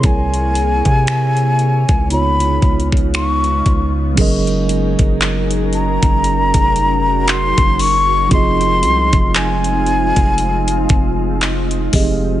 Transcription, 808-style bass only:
X:1
M:4/4
L:1/16
Q:"Swing 16ths" 1/4=58
K:Dblyd
V:1 name="808-style bass" clef=bass
C,,3 C,4 D,,3 D,,4 D,,2 | [K:Gblyd] G,,,3 G,,,4 G,,,2 F,,,4 G,,,3 | F,,,2 C,, F,,,4 F,,,3 F,,,4 F,,,2 |]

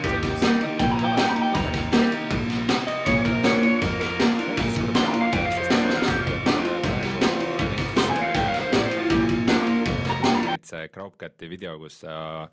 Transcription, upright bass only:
X:1
M:4/4
L:1/8
Q:1/4=159
K:Bb
V:1 name="Upright bass" clef=bass
E,,3 z B,,,3 z | E,,3 z B,,,3 z | B,,,3 z F,,3 z | B,,,3 z F,,3 z |
F,,,3 z C,,3 z | F,,, z F,,, z G,,, z A,,, z | B,,,3 z F,,,3 z |]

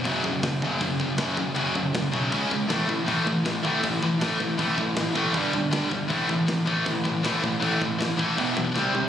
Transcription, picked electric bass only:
X:1
M:4/4
L:1/8
Q:1/4=159
K:A
V:1 name="Picked electric bass" clef=bass
F,,, F,,, F,,, F,,, F,,,2 F,,, F,,, | F,,, F,,, F,,, B,,, C,, C,, A,,, A,,, | A,,, A,,, A,,, A,,, A,,,2 A,,, A,,, | A,,, A,,, A,,, A,,, =G,,, G,,, G,,, G,,, |
A,,, A,,, A,,, A,,, A,,,2 A,,, A,,, | A,,, A,,, A,,, A,,, E,,, B,,, =C,, C,, |]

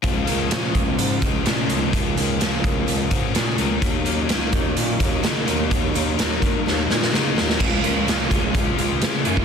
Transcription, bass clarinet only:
X:1
M:4/4
L:1/8
Q:1/4=127
K:Db
V:1 name="Bass clarinet" clef=bass
D,, D,, B,, D,, A,, D,, B,, D,, | D,, D,, D,, D,, D,, A,, B,, D,, | E,, E,, D,, E,, B,, E,, D, E,, | E,, E,, E,, z E,, B,, D, E,, |
D,, D,, D,, D,, D,, D,, D, G,, |]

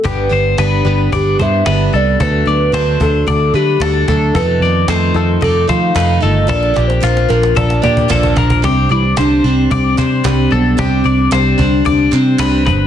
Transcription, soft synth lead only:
X:1
M:4/4
L:1/16
Q:1/4=112
K:Clyd
V:1 name="Soft synth lead"
B6 z2 G2 e4 d2 | B6 A4 G4 A2 | B6 z2 A2 =f2 f2 _e2 | d3 c3 _B2 d2 d4 z2 |
C2 E2 D2 C2 C6 B,2 | C6 D2 D2 C4 z2 |]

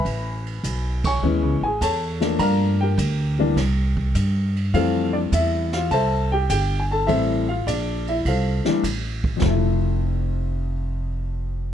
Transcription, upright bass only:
X:1
M:4/4
L:1/8
Q:"Swing" 1/4=102
K:F
V:1 name="Upright bass" clef=bass
A,,,2 =B,,,2 (3_E,, ^C,, A,,, =E,,2 | G,,2 D,,2 C,,2 G,,2 | F,,2 E,,2 C,,2 G,,,2 | A,,,2 B,,,2 C,, z A,,,2 |
F,,,8 |]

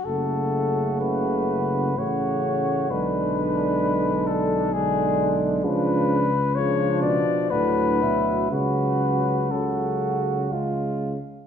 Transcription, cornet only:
X:1
M:3/4
L:1/8
Q:1/4=62
K:F#m
V:1 name="Cornet"
A2 B2 c2 | B3 A G z | B2 c d B2 | B2 A2 z2 |]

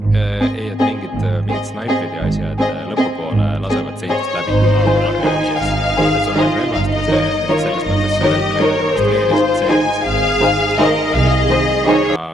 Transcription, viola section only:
X:1
M:3/4
L:1/8
Q:1/4=161
K:Ab
V:1 name="Viola section"
z2 C2 C2 | z2 C2 C2 | z2 C2 C2 | z2 C2 C2 |
z2 [E,E]2 [E,E]2 | z2 [E,E]2 [E,E]2 | z2 [E,E]2 [E,E]2 | z2 [E,E]2 [E,E]2 |
z2 [E,E]2 [E,E]2 | z2 [E,E]2 [E,E]2 | z2 [E,E]2 [E,E]2 |]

